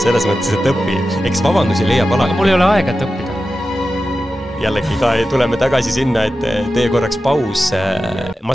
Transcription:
0.00 3.20 F#2 medium
0.00 1.15 G#3 medium
0.00 1.15 C#4 medium
0.00 0.30 F4 medium
0.00 0.75 B4 loud
0.00 0.71 B5 loud
0.30 0.75 D#4 medium
0.73 1.20 C#4 medium
0.73 1.19 A#4 medium
0.73 1.18 A#5 loud
1.19 2.14 A#3 medium
1.19 3.20 C#4 medium
1.19 1.66 D#4 medium
1.19 2.67 G#4 loud
1.19 2.64 G#5 loud
1.66 2.14 F4 medium
2.14 3.22 G#3 medium
2.14 2.68 F#4 medium
2.65 3.23 D#4 medium
2.65 3.22 F#4 medium
2.65 3.22 F#5 medium
3.23 7.05 C#2 medium
3.23 4.31 F#3 medium
3.23 4.29 C#4 medium
3.23 6.81 C#4 medium
3.23 4.30 B4 medium
3.23 4.30 B5 medium
4.30 5.77 C#4 medium
4.30 6.30 A#4 medium
4.30 6.81 A#5 medium
5.82 6.31 B3 medium
6.31 7.30 A#3 medium
6.31 7.26 G#4 medium
6.31 7.27 G#4 medium
7.28 8.33 F#1 medium
7.28 8.33 F#2 medium
7.28 8.15 F#4 medium
7.28 8.23 F#4 medium
7.28 8.18 A#5 medium
8.15 8.22 B4 medium
8.21 8.33 A#4 medium
8.21 8.33 F#5 medium

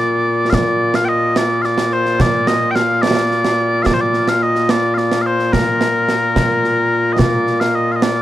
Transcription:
0.00 8.22 A#2 medium
0.00 8.22 A#3 medium
0.00 8.22 F4 medium
0.00 0.50 D5 loud
0.50 0.54 F5 loud
0.50 concert bass drum medium
0.50 snare loud
0.54 0.95 D5 loud
0.94 1.05 F5 loud
0.94 snare medium
1.05 1.38 D#5 loud
1.05 1.09 G5 loud
1.36 1.62 D5 loud
1.36 snare loud
1.62 1.93 D5 medium
1.62 1.65 F5 medium
1.62 snare soft
1.78 snare medium
1.93 2.21 C5 loud
2.06 snare soft
2.20 2.48 D5 loud
2.20 concert bass drum medium
2.20 snare loud
2.47 2.71 D#5 loud
2.47 snare medium
2.71 2.75 G5 loud
2.75 3.02 F5 loud
2.75 snare medium
3.02 3.83 D5 loud
3.02 snare loud
3.31 snare soft
3.45 snare medium
3.83 3.94 D5 loud
3.83 3.86 F5 loud
3.83 concert bass drum medium
3.83 snare medium
3.94 4.01 C5 medium
4.01 4.29 D5 medium
4.14 snare soft
4.28 4.43 F5 medium
4.28 snare medium
4.43 4.71 D#5 loud
4.55 snare soft
4.69 4.94 D5 loud
4.69 snare medium
4.94 5.22 D5 medium
4.94 4.98 F5 medium
4.94 snare soft
5.12 snare medium
5.22 5.26 F5 medium
5.26 5.53 C5 medium
5.39 snare soft
5.53 7.13 A#4 medium
5.53 concert bass drum medium
5.53 snare loud
5.81 snare medium
6.09 snare medium
6.36 concert bass drum medium
6.36 snare medium
6.64 snare soft
7.13 7.19 D#5 medium
7.19 7.60 D5 medium
7.19 concert bass drum medium
7.19 snare loud
7.47 snare soft
7.60 7.75 F5 medium
7.60 snare medium
7.75 7.92 D#5 medium
7.92 7.96 F5 medium
7.96 8.03 D#5 medium
8.02 8.22 D5 medium
8.02 snare loud

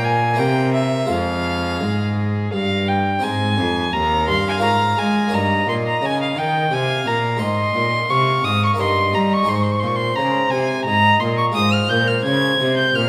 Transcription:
0.00 0.36 A#2 medium
0.00 0.41 A#2 medium
0.00 0.36 F4 medium
0.00 0.38 A#4 medium
0.00 0.36 C#5 medium
0.04 0.40 G#5 loud
0.34 1.05 A#3 medium
0.34 1.06 E4 medium
0.34 1.07 C5 medium
0.38 1.06 C3 medium
0.38 1.11 C3 medium
0.38 1.10 A#4 medium
0.38 0.74 G5 loud
0.74 1.13 E5 loud
1.06 2.46 G#3 medium
1.06 3.17 F4 medium
1.06 2.52 G#4 medium
1.06 3.18 C5 medium
1.10 1.77 F2 medium
1.10 1.85 F2 medium
1.10 2.53 F5 loud
1.81 2.49 G#2 medium
1.81 2.53 G#2 medium
2.53 3.19 G2 medium
2.53 3.22 G2 medium
2.53 2.89 F5 loud
2.88 3.25 G5 medium
3.19 4.57 C4 medium
3.19 4.57 D#4 medium
3.19 4.58 C5 medium
3.23 3.55 G#2 medium
3.23 3.61 G#2 medium
3.23 3.94 G#5 loud
3.58 3.90 F2 medium
3.58 3.94 F2 medium
3.93 4.25 D#2 medium
3.93 4.31 D#2 medium
3.93 5.36 F5 loud
3.93 4.28 A#5 loud
4.27 4.59 G2 medium
4.27 4.65 G2 medium
4.27 4.45 C6 loud
4.49 4.55 G#5 loud
4.58 5.26 A#3 medium
4.58 5.29 F4 medium
4.58 5.30 C#5 medium
4.62 4.94 G#2 medium
4.62 4.98 G#2 medium
4.62 5.00 A#5 loud
4.97 5.29 G#3 medium
4.97 5.36 G#3 medium
4.97 5.35 G#5 loud
5.27 7.34 A#3 medium
5.27 7.35 D#4 medium
5.27 7.36 C#5 medium
5.32 5.64 G2 medium
5.32 5.68 G2 medium
5.32 6.73 D#5 medium
5.32 5.68 A#5 loud
5.67 5.98 A#2 medium
5.67 6.02 A#2 medium
5.67 5.75 C6 loud
5.87 6.07 A#5 loud
6.02 6.33 C#3 medium
6.02 6.39 C#3 medium
6.02 6.21 G#5 loud
6.22 6.40 F5 medium
6.36 6.68 D#3 medium
6.36 6.71 D#3 medium
6.36 6.74 G5 loud
6.71 7.02 C3 medium
6.71 7.06 C3 medium
6.71 7.41 F5 medium
6.71 7.09 G#5 loud
7.05 7.37 A#2 medium
7.05 7.43 A#2 medium
7.05 7.40 A#5 medium
7.37 8.74 G#3 medium
7.37 8.74 D#4 medium
7.37 8.75 C5 medium
7.41 7.72 G#2 medium
7.41 7.75 G#2 medium
7.41 8.09 D#5 medium
7.41 8.11 C6 loud
7.75 8.06 A#2 medium
7.75 8.10 A#2 medium
8.10 8.41 C3 medium
8.10 8.45 C3 medium
8.10 8.79 F5 medium
8.10 8.46 C#6 loud
8.44 8.75 G#2 medium
8.44 8.79 G#2 medium
8.44 8.62 D#6 loud
8.64 8.71 C#6 loud
8.74 9.44 A#3 medium
8.74 9.43 D#4 medium
8.74 9.45 D#5 medium
8.79 9.10 G2 medium
8.79 9.16 G2 medium
8.79 9.52 D#5 medium
8.79 9.16 C6 loud
9.13 9.45 G3 medium
9.13 9.48 G3 medium
9.13 9.35 A#5 medium
9.33 9.50 C#6 loud
9.43 11.49 G#3 medium
9.43 11.50 D#4 medium
9.43 11.51 D#5 medium
9.48 9.79 G#2 medium
9.48 9.85 G#2 medium
9.48 10.88 C5 loud
9.48 9.57 C6 medium
9.55 9.65 C#6 medium
9.63 9.73 C6 medium
9.71 9.81 C#6 medium
9.79 10.14 A#2 medium
9.79 10.17 A#2 medium
9.79 9.88 C6 medium
9.87 9.97 C#6 medium
9.96 10.17 C6 loud
10.16 10.51 C#3 medium
10.16 10.49 C#3 medium
10.16 10.52 A#5 loud
10.50 10.86 C3 medium
10.50 10.83 C3 medium
10.50 10.84 G#5 loud
10.85 11.18 G#2 medium
10.85 11.21 G#2 medium
10.85 11.56 D#5 medium
10.85 11.21 A#5 loud
11.20 11.52 A#2 medium
11.20 11.55 A#2 medium
11.20 11.37 C6 loud
11.38 11.45 C#6 loud
11.52 13.08 G#3 medium
11.52 13.08 F4 medium
11.52 13.08 C5 medium
11.52 11.74 D#6 loud
11.56 11.87 G#2 medium
11.56 11.90 G#2 medium
11.56 13.08 C5 loud
11.73 11.91 F6 loud
11.89 12.21 A#2 medium
11.89 12.25 A#2 medium
11.89 12.09 G6 loud
12.07 12.24 F6 loud
12.24 12.56 C#3 medium
12.24 12.59 C#3 medium
12.24 12.75 G#6 loud
12.60 12.94 C3 medium
12.60 12.91 C3 medium
12.77 12.96 G6 loud
12.95 13.08 A#2 medium
12.95 13.08 F6 loud

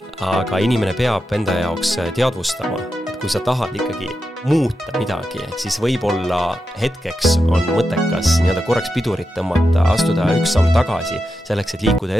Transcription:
0.18 0.28 E5 medium
0.32 1.22 E3 loud
0.32 1.22 G#3 medium
0.32 1.23 B3 medium
0.32 0.43 E4 medium
0.32 1.23 F#4 loud
0.47 0.57 G#4 medium
0.61 0.71 B4 medium
0.76 0.86 E5 medium
0.90 1.00 B4 medium
1.04 1.15 G#4 medium
1.34 1.44 G#4 medium
1.48 2.38 E3 medium
1.48 2.38 G#3 medium
1.48 2.38 B3 medium
1.48 2.38 E4 loud
1.48 1.58 B4 loud
1.62 1.73 E5 medium
1.77 1.87 B4 medium
1.91 2.01 G#4 medium
2.06 2.16 E4 medium
2.20 2.30 G#4 medium
2.49 2.59 E5 medium
2.63 3.53 D#3 loud
2.63 3.53 F#3 medium
2.63 3.54 B3 medium
2.63 2.74 B3 medium
2.63 3.54 D#4 loud
2.78 2.88 F#4 medium
2.92 3.02 B4 medium
3.07 3.17 D#5 medium
3.21 3.31 B4 medium
3.35 3.46 F#4 medium
3.64 3.75 F#4 medium
3.79 4.69 D#3 medium
3.79 4.69 F#3 medium
3.79 4.69 B3 medium
3.79 4.69 D#4 loud
3.79 3.89 B4 loud
3.93 4.03 D#5 medium
4.08 4.18 B4 medium
4.22 4.32 F#4 medium
4.36 4.47 B3 medium
4.51 4.61 F#4 medium
4.80 4.90 D#5 medium
4.94 5.84 D#3 loud
4.94 5.84 F#3 medium
4.94 5.84 B3 medium
4.94 5.04 B3 loud
4.94 5.84 D#4 loud
5.09 5.19 F#4 medium
5.23 5.33 B4 medium
5.38 5.48 D#5 medium
5.52 5.62 B4 medium
5.66 5.77 F#4 medium
5.95 6.05 F#4 medium
6.09 6.99 D#3 loud
6.09 6.99 F#3 medium
6.09 7.00 B3 medium
6.09 7.00 F#4 loud
6.09 6.20 B4 medium
6.24 6.34 D#5 medium
6.38 6.49 B4 medium
6.53 6.63 F#4 medium
6.67 6.77 B3 medium
6.82 6.92 F#4 medium
7.10 7.21 D#5 medium
7.24 7.60 E2 loud
7.24 7.58 G#3 loud
7.24 7.58 B3 medium
7.24 7.58 E4 medium
7.24 7.59 G#4 medium
7.24 7.59 B4 loud
7.54 7.64 E5 medium
7.68 8.15 E3 medium
7.68 7.90 G#3 medium
7.68 7.90 B3 medium
7.68 7.91 E4 medium
7.68 7.91 G#4 medium
7.68 7.91 B4 medium
7.96 8.87 G#3 medium
7.96 8.87 B3 medium
7.96 8.87 E4 medium
7.96 8.87 G#4 medium
7.96 8.87 C#5 medium
7.96 8.07 F#5 medium
8.26 8.49 E2 loud
8.26 8.36 E5 medium
8.40 8.61 E5 medium
8.69 8.79 F#5 medium
9.55 9.91 E2 loud
9.55 9.89 G#3 loud
9.55 9.89 B3 medium
9.55 9.89 E4 medium
9.55 9.89 G#4 medium
9.55 9.89 B4 loud
9.85 9.95 E5 medium
9.98 10.46 E3 medium
9.98 10.21 G#3 medium
9.98 10.21 B3 medium
9.98 10.21 E4 medium
9.98 10.21 G#4 medium
9.98 10.22 B4 medium
10.27 11.18 G#3 medium
10.27 11.18 B3 medium
10.27 11.18 E4 medium
10.27 11.18 G#4 medium
10.27 11.18 B4 medium
10.27 10.38 F#5 medium
10.57 10.80 E2 loud
10.57 10.77 E5 medium
11.00 11.10 E5 medium
11.86 11.98 B1 loud
11.86 11.98 F#3 loud
11.86 11.98 B3 medium
11.86 11.98 D#4 medium
11.86 11.98 F#4 medium
11.86 11.98 B4 loud

